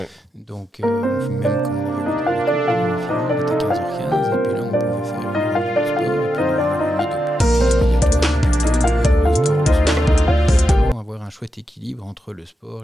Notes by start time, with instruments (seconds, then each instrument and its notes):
0.83 analog synth pad C3 A#3 D4, grand piano A#3 A#4, soft synth lead A#4
1.03 grand piano C4 C5
1.44 grand piano D4 D5, soft synth lead C5
2.06 grand piano D#4 D#5
2.26 grand piano F4 F5, soft synth lead A#4
2.47 analog synth pad C3 F3, grand piano D4 D5, soft synth lead A4
2.68 grand piano F4 F5
3.09 grand piano D#4 D#5, soft synth lead C5
3.29 grand piano D4 D5, soft synth lead A4
3.50 grand piano D#4 D#5
3.70 grand piano F4 F5, soft synth lead D5
3.91 soft synth lead C5
4.12 analog synth pad A#2 G3 F4, grand piano G4 G5, soft synth lead A#4
4.32 grand piano C4 C5
4.73 grand piano D4 D5, soft synth lead C5
5.35 grand piano D#4 D#5
5.55 grand piano F4 F5, soft synth lead A#4
5.76 analog synth pad D3 C4, grand piano D4 D5, soft synth lead A4
5.97 grand piano F4 F5
6.38 grand piano D#4 D#5, soft synth lead C5
6.58 grand piano D4 D5, soft synth lead D5
6.79 grand piano D#4 D#5
6.99 grand piano F4 F5
7.40 808-style bass A#1, analog synth pad C3 A#3 D4, grand piano A#3 A#4, soft synth lead A#4, kick, closed hi-hat, crash
7.61 grand piano C4 C5
7.71 closed hi-hat
7.81 808-style bass A#1
8.02 808-style bass D2, grand piano D4 D5, soft synth lead C5, kick, closed hi-hat
8.12 closed hi-hat
8.22 snare, clap
8.43 808-style bass A#1, kick
8.53 closed hi-hat
8.60 grand piano D#5, closed hi-hat
8.64 grand piano D#4, closed hi-hat
8.74 closed hi-hat
8.81 soft synth lead A#4, grand piano F5, closed hi-hat
8.85 grand piano F4, closed hi-hat
9.05 808-style bass D2, analog synth pad D3 C4 F4, grand piano D4 D5, soft synth lead A4, kick, closed hi-hat
9.25 grand piano F4 F5
9.35 808-style bass D3, closed hi-hat
9.46 closed hi-hat
9.66 808-style bass D2, grand piano D#4 D#5, soft synth lead C5, kick, closed hi-hat
9.87 808-style bass D#2, grand piano D4 D5, soft synth lead A4, snare, clap, closed hi-hat
9.97 cross-stick
10.07 808-style bass D2, grand piano D#4 D#5, kick
10.18 closed hi-hat
10.28 808-style bass D2, grand piano F4 F5, soft synth lead D5
10.48 808-style bass D2, soft synth lead C5, kick, open hi-hat
10.59 closed hi-hat
10.69 808-style bass G1, analog synth pad F3 A#3 G4, grand piano G4 G5, soft synth lead A#4, kick, closed hi-hat